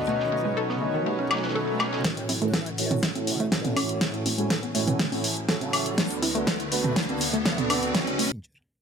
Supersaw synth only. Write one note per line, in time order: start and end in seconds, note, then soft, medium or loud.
0.08 2.02 B2 medium
0.08 2.02 C#4 medium
0.08 2.02 D#4 medium
0.08 2.02 F#4 medium
0.08 2.02 B4 medium
0.08 2.02 C#5 medium
2.04 2.25 A2 medium
2.42 2.54 A2 medium
2.42 2.54 C#4 medium
2.42 2.54 E4 medium
2.42 2.54 F#4 medium
2.42 2.54 A4 medium
2.42 2.54 C#5 medium
2.78 2.99 A2 medium
2.78 2.99 C#4 medium
2.78 2.99 E4 medium
2.78 2.99 F#4 medium
2.78 2.99 A4 medium
2.78 2.99 C#5 medium
3.15 3.28 A2 medium
3.15 3.28 C#4 medium
3.15 3.28 E4 medium
3.15 3.28 F#4 medium
3.15 3.28 A4 medium
3.15 3.28 C#5 medium
3.52 3.98 A2 medium
3.52 3.98 C#4 medium
3.52 3.98 E4 medium
3.52 3.98 F#4 medium
3.52 3.98 A4 medium
3.52 3.98 C#5 loud
4.01 4.22 C#4 medium
4.01 4.22 E4 medium
4.01 4.22 F#4 medium
4.01 4.22 A4 medium
4.01 4.22 C#5 medium
4.38 4.51 A2 medium
4.38 4.51 C#4 medium
4.38 4.51 E4 medium
4.38 4.51 F#4 medium
4.38 4.51 A4 medium
4.38 4.51 C#5 medium
4.75 4.96 A2 medium
4.75 4.96 C#4 medium
4.75 4.96 E4 medium
4.75 4.96 F#4 medium
4.75 4.96 A4 medium
4.75 4.96 C#5 medium
5.12 5.25 A2 medium
5.12 5.25 C#4 medium
5.12 5.25 E4 medium
5.12 5.25 F#4 medium
5.12 5.25 A4 medium
5.12 5.25 C#5 medium
5.49 5.95 A2 medium
5.49 5.95 C#4 medium
5.49 5.95 E4 medium
5.49 5.95 F#4 medium
5.49 5.95 A4 medium
5.49 5.95 C#5 loud
5.98 6.19 D3 medium
5.98 6.19 B3 medium
5.98 6.19 D4 medium
5.98 6.19 B4 medium
6.35 6.48 D3 medium
6.35 6.48 B3 medium
6.35 6.48 D4 medium
6.35 6.48 F#4 medium
6.35 6.48 A4 medium
6.35 6.48 B4 medium
6.72 6.92 D3 medium
6.72 6.92 B3 medium
6.72 6.92 D4 medium
6.72 6.92 F#4 medium
6.72 6.92 A4 medium
6.72 6.92 B4 medium
7.09 7.21 D3 medium
7.09 7.21 B3 medium
7.09 7.21 D4 medium
7.09 7.21 F#4 medium
7.09 7.21 A4 medium
7.09 7.21 B4 medium
7.45 7.92 D3 loud
7.45 7.92 B3 medium
7.45 7.92 D4 medium
7.45 7.92 F#4 medium
7.45 7.92 A4 medium
7.45 7.92 B4 loud
7.95 8.15 B2 medium
7.95 8.15 C#4 medium
7.95 8.15 F#4 medium
7.95 8.15 B4 medium
7.95 8.15 C#5 medium